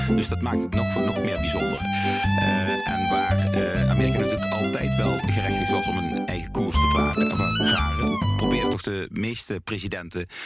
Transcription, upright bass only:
Already playing: C2
0.28 F2
0.73 G2
1.37 D2
1.80 G2
2.24 G2
2.87 D2
3.29 G2
3.75 C2
4.37 G2
4.80 C2
5.24 G1
5.86 D2
6.29 G1
6.74 D2
7.35 A1
7.78 D2
8.21 G1

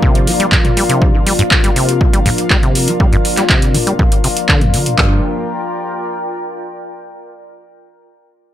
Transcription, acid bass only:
0.03 C3
0.27 G3
0.40 G3
0.52 G2
0.77 G3
0.89 C3
1.14 G3
1.26 G3
1.39 G2
1.64 G3
1.76 C3
2.01 G3
2.13 G3
2.26 G2
2.51 G3
2.63 C3
2.88 G3
3.00 G3
3.13 G2
3.37 G3
3.50 C3
3.74 G3
3.87 G3
3.99 G2
4.24 C3
4.49 D3
4.61 F2
4.74 D3
4.86 A#2
4.98 G2

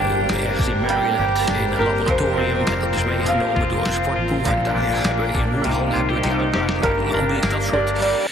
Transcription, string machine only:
Already playing: G4 A#4 C5 A#5
2.07 F4 A#4
4.46 D5 G5
5.66 D#4 C5 G5
6.84 G4 A#4 D5 A#5

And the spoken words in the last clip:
ergens in Maryland in een laboratorium. En dat is meegenomen door een sportploeg. En daardoor ja. hebben we in Wuhan hebben we die uitbraak. Nou, dat soort,